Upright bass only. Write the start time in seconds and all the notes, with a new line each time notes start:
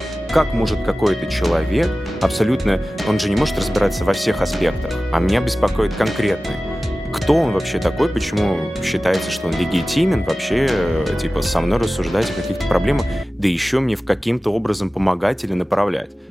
0.30 E1
0.90 B1
1.28 B1
2.05 E2
2.60 E1
3.37 E1
4.36 E1
4.91 B1
5.68 E1
6.44 E1
7.05 B1
7.43 B1
8.20 E2
8.76 E1
9.53 E1
10.51 E1
11.06 F1
11.83 F1
12.60 F1